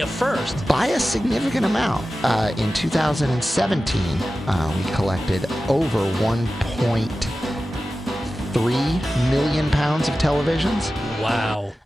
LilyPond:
<<
  \new Staff \with { instrumentName = "Lead electric guitar" } { \time 4/4 \key g \lydian \tempo 4 = 187 r1 | r1 | r1 | r1 |
r1 | r1 | r2 r8 <fis' fis''>4. | <e' e''>4. <d' d''>8 <cis' cis''>4 <e' e''>4 |
<d' d''>4 <fis' fis''>8 <g' g''>4 <a' a''>4. | }
  \new Staff \with { instrumentName = "Overdriven electric guitar" } { \clef bass \time 4/4 \key g \lydian <a, e a>8 <a, e>8 <a, e a>8 <a, e>8 <b, fis b>8 <b, fis b>8 <g d' g'>8 <g d'>8 | <a, e a>8 <a, e>8 <a, e a>8 <a, e>8 <a, e>8 <a, e a>8 <a, e>8 <a, e>8 | <a, e a>8 <a, e>8 <a, e a>8 <a, e>8 <a, e>8 <a, e a>8 <d a d'>8 <d a>8 | <g, d g>8 <g, d>8 <g, d g>8 <g, d>8 <g, d>8 <g, d g>8 <g, d>8 <g, d>8 |
<g, d g>8 <g, d>8 <g, d g>8 <g, d>8 <a, e a>8 <a, e a>8 <f c' f'>8 <f c'>8 | <g b d'>8 <g b>8 <g b d'>8 <g b>8 <g b>8 <g b d'>8 <g b>8 <g b>8 | <g b d'>8 <g b>8 <g b d'>8 <g b>8 <g b>8 <g b d'>8 <c g c'>8 <c g>8 | <a, e a cis' e'>8 <a, e a cis' e'>8 <a, e a cis' e'>8 <a, e a cis' e'>8 <a, e a cis' e'>8 <a, e a cis' e'>8 <a, e a cis' e'>8 <g, d g b d'>8 |
<g, d g b d'>8 <g, d g b d'>8 <g, d g b d'>8 <g, d g b d'>8 <g, d g b d'>8 <g, d g b d'>8 <g, d g b d'>8 <g, d g b d'>8 | }
  \new Staff \with { instrumentName = "Overdriven electric guitar" } { \clef bass \time 4/4 \key g \lydian <a, e a>2 <b, fis b>4 <g, d g>4 | <a, e a>2 <a, e a>2 | <a, e a>2 <a, e a>4 <d a d'>4 | <g, d g>2 <g, d g>2 |
<g, d g>2 <a, e a>4 <f, c f>4 | <g, d g>2 <g, d g>2 | <g, d g>2 <g, d g>4 <c g c'>4 | r1 |
r1 | }
  \new Staff \with { instrumentName = "Distorted electric guitar" } { \clef bass \time 4/4 \key g \lydian <a, e a>8 <a, e>8 <a, e a>8 <a, e>8 <b, fis b>8 <b, fis b>8 <g, d g>8 <g, d>8 | <a, e a>8 <a, e>8 <a, e a>8 <a, e>8 <a, e>8 <a, e a>8 <a, e>8 <a, e>8 | <a, e a>8 <a, e>8 <a, e a>8 <a, e>8 <a, e>8 <a, e a>8 <d a d'>8 <d a>8 | <g, d g>8 <g, d>8 <g, d g>8 <g, d>8 <g, d>8 <g, d g>8 <g, d>8 <g, d>8 |
<g, d g>8 <g, d>8 <g, d g>8 <g, d>8 <a, e a>8 <a, e a>8 <f, c f>8 <f, c>8 | <g, d g>8 <g, d>8 <g, d g>8 <g, d>8 <g, d>8 <g, d g>8 <g, d>8 <g, d>8 | <g, d g>8 <g, d>8 <g, d g>8 <g, d>8 <g, d>8 <g, d g>8 <c g c'>8 <c g>8 | <a, e a>8 <a, e a>8 <a, e a>8 <a, e a>8 <a, e a>8 <a, e a>8 <a, e a>8 <g, d g>8 |
<g, d g>8 <g, d g>8 <g, d g>8 <g, d g>8 <g, d g>8 <g, d g>8 <g, d g>8 <g, d g>8 | }
  \new Staff \with { instrumentName = "Picked electric bass" } { \clef bass \time 4/4 \key g \lydian a,,8 a,,8 a,,8 a,,8 b,,4 g,,4 | a,,8 a,,8 a,,8 a,,8 a,,8 d,8 a,,8 a,,8 | a,,8 a,,8 a,,8 a,,8 cis,4 d,4 | g,,8 g,,8 g,,8 g,,8 g,,8 b,,8 g,,8 g,,8 |
g,,8 g,,8 g,,8 g,,8 a,,4 f,,4 | g,,8 g,,8 g,,8 g,,8 g,,8 b,,8 g,,8 g,,8 | g,,8 g,,8 g,,8 g,,8 g,,4 c,4 | a,,8 a,,8 a,,8 a,,8 a,,4 fis,,8 g,,8 |
g,,8 g,,8 g,,4 d,4 g,,8 b,,8 | }
  \new DrumStaff \with { instrumentName = "Drums" } \drummode { \time 4/4 <hho bd>8 hho8 <hho sn>8 <hho bd>8 <hho bd>8 hho8 <hho sn>8 <hho bd>8 | <hho bd>8 hho8 <hho sn>8 <hho bd>8 <hho bd>8 hho8 <hho sn>8 <hho bd>8 | <hho bd>8 hho8 <hho sn>8 <hho bd>8 <bd sn>4 toml8 tomfh8 | <cymc bd>8 hho8 <hho sn>8 <hho bd>8 <hho bd>8 hho8 <hho sn>8 <hho bd>8 |
<hho bd>8 hho8 <hho sn>8 <hho bd>8 <hho bd>8 hho8 <hho sn>8 <hho bd>8 | <hho bd>8 hho8 <hho sn>8 <hho bd>8 <hho bd>8 hho8 <hho sn>8 <hho bd>8 | <hho bd>8 hho8 <hho sn>8 <hho bd>8 <hho bd>8 hho8 <hho sn>8 <hho bd>8 | <cymc bd>8. bd16 <cymc sn>8 bd16 bd16 <cymc bd>4 <cymc sn>8 bd8 |
cymc8. bd16 <cymc sn>8 bd16 bd16 <cymc bd>4 <cymc sn>4 | }
>>